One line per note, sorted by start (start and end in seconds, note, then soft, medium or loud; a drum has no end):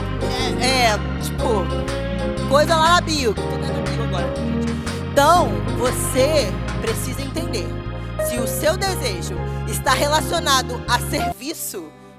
0.00 0.31 G1 medium
0.00 0.17 G#2 medium
0.00 0.35 D#3 medium
0.00 0.37 D#3 medium
0.00 0.35 G3 medium
0.00 0.38 G3 medium
0.00 0.21 C4 loud
0.00 0.37 C4 medium
0.00 0.41 G4 medium
0.21 0.40 G#3 medium
0.21 0.38 C4 medium
0.21 0.40 D#4 medium
0.21 0.40 G4 medium
0.21 0.40 A#4 medium
0.21 tambourine medium
0.38 0.88 G#1 loud
0.38 1.17 G#2 medium
0.38 0.70 D#3 medium
0.38 0.70 F#3 medium
0.38 1.37 F#3 medium
0.38 0.71 A#3 medium
0.38 1.37 C4 medium
0.38 1.24 C4 medium
0.38 1.24 F4 medium
0.38 1.24 F#4 medium
0.38 0.48 A4 medium
0.38 1.37 A#4 medium
0.38 1.37 F5 medium
0.38 tambourine medium
0.46 1.28 A#4 medium
0.71 1.35 D#3 medium
0.71 1.35 F#3 medium
0.71 1.21 C4 loud
0.71 clap medium
0.71 tambourine soft
0.88 1.15 C#2 medium
0.88 clap loud
0.88 tambourine loud
1.19 1.35 D2 medium
1.19 tambourine medium
1.38 1.81 C#2 loud
1.38 2.16 C#3 medium
1.38 1.87 F3 medium
1.38 1.87 G#3 medium
1.38 3.33 G#3 medium
1.38 1.85 C4 loud
1.38 1.57 C#4 medium
1.38 1.46 D#4 soft
1.38 1.57 F4 medium
1.38 1.57 G#4 medium
1.38 3.34 C5 medium
1.38 1.57 C5 medium
1.38 tambourine medium
1.44 3.37 F4 medium
1.70 1.93 C#4 medium
1.70 1.93 F4 medium
1.70 1.93 G#4 medium
1.70 1.93 C5 medium
1.70 tambourine medium
1.87 2.30 A#1 loud
1.87 2.37 F3 medium
1.87 2.37 G#3 medium
1.87 2.39 C#4 loud
1.87 clap medium
1.87 tambourine medium
2.19 2.75 G#3 medium
2.19 2.75 F4 medium
2.19 2.75 G#4 medium
2.19 2.75 C5 medium
2.19 tambourine medium
2.37 2.80 C2 medium
2.37 3.34 F3 medium
2.37 3.33 G#3 medium
2.37 3.20 C4 medium
2.37 tambourine medium
2.68 clap medium
2.68 tambourine medium
2.86 3.14 G#1 medium
2.86 clap loud
2.86 tambourine loud
3.18 3.35 E2 loud
3.18 tambourine medium
3.35 3.79 D#2 loud
3.35 4.33 C#3 medium
3.35 4.15 D#3 medium
3.35 5.32 G3 medium
3.35 4.33 G3 medium
3.35 3.83 A#3 loud
3.35 5.32 C#4 medium
3.35 3.55 C#4 medium
3.35 5.32 D#4 medium
3.35 3.55 D#4 medium
3.35 3.56 G4 medium
3.35 5.32 A#4 medium
3.35 3.56 A#4 medium
3.35 tambourine medium
3.68 3.92 C#4 medium
3.68 3.92 D#4 medium
3.68 3.92 G4 medium
3.68 3.92 C#5 medium
3.68 tambourine medium
3.85 4.29 C#2 medium
3.85 4.18 C#4 loud
3.85 clap medium
3.85 tambourine medium
4.17 4.36 C4 loud
4.17 4.73 C#4 medium
4.17 4.73 D#4 medium
4.17 4.73 G4 medium
4.17 4.23 C5 medium
4.17 tambourine medium
4.24 4.76 C#5 medium
4.35 4.79 D#2 medium
4.35 4.85 C#3 medium
4.35 4.85 G3 medium
4.35 4.82 A#3 loud
4.35 tambourine medium
4.68 clap medium
4.68 tambourine medium
4.85 5.13 F2 loud
4.85 5.33 C#3 medium
4.85 5.33 G3 medium
4.85 5.24 A#3 medium
4.85 clap medium
4.85 tambourine loud
5.18 5.34 A1 medium
5.18 tambourine medium
5.35 5.78 G#1 loud
5.35 6.13 G#2 medium
5.35 6.32 C3 medium
5.35 5.85 F3 medium
5.35 7.32 F3 medium
5.35 5.65 G#3 medium
5.35 5.54 C4 medium
5.35 7.32 C4 medium
5.35 5.54 D#4 medium
5.35 7.32 D#4 medium
5.35 5.54 F4 medium
5.35 5.54 G#4 medium
5.35 7.32 G#4 medium
5.35 tambourine medium
5.66 5.86 A#3 medium
5.66 5.90 C4 medium
5.66 5.90 D#4 medium
5.66 5.91 F4 medium
5.66 5.91 A#4 medium
5.66 tambourine medium
5.86 6.13 G1 medium
5.86 6.82 D#3 medium
5.86 6.35 F3 medium
5.86 6.36 C4 loud
5.86 clap medium
5.86 tambourine medium
6.17 6.37 F1 medium
6.17 6.73 C4 medium
6.17 6.73 D#4 medium
6.17 6.73 F4 medium
6.17 6.74 G#4 medium
6.17 tambourine medium
6.36 6.79 A#1 medium
6.36 7.32 C3 medium
6.36 7.32 F3 medium
6.36 7.18 G#3 medium
6.36 tambourine medium
6.68 clap medium
6.68 tambourine soft
6.87 7.13 G#1 medium
6.87 clap loud
6.87 tambourine medium
7.18 7.34 A1 medium
7.18 tambourine medium
7.35 7.78 G#1 medium
7.35 8.34 F3 medium
7.35 8.14 F3 soft
7.35 8.14 A#3 soft
7.35 8.34 C4 medium
7.35 8.15 C4 medium
7.35 8.34 D#4 medium
7.35 8.34 G#4 medium
7.35 8.35 C5 medium
7.35 9.35 D#5 medium
7.35 8.36 F5 medium
7.35 11.32 G#5 medium
7.86 8.29 A#1 medium
8.19 8.36 D#5 loud
8.35 8.63 C2 medium
8.35 9.34 F#3 medium
8.35 9.15 F#3 soft
8.35 9.15 A#3 soft
8.35 8.44 B3 soft
8.35 9.15 C4 medium
8.35 9.34 D#4 medium
8.35 9.35 G#4 medium
8.35 9.35 C5 medium
8.35 8.89 C5 medium
8.35 9.36 F#5 medium
8.42 9.35 C4 medium
8.68 8.84 C#2 medium
8.87 9.14 C2 medium
8.87 9.31 A#4 medium
9.18 9.34 D2 medium
9.33 11.32 F3 medium
9.33 11.32 C4 soft
9.33 11.32 F4 soft
9.33 11.32 G#4 medium
9.33 9.37 A#4 medium
9.37 9.80 C#2 medium
9.37 9.89 G#4 medium
9.37 11.32 C5 medium
9.37 11.32 F5 medium
9.87 10.30 C2 medium
9.87 10.17 C5 medium
10.19 11.32 D#3 medium
10.19 11.32 F3 medium
10.19 11.32 C4 medium
10.37 10.80 D#2 medium
10.87 11.14 C#2 medium
11.18 11.32 D#2 medium
11.18 11.32 F5 loud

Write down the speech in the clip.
é, é, tipo, coisa lá na bio. Que tudo é na bio agora, né, gente? Então, você precisa entender. Se o seu desejo está relacionado a serviço,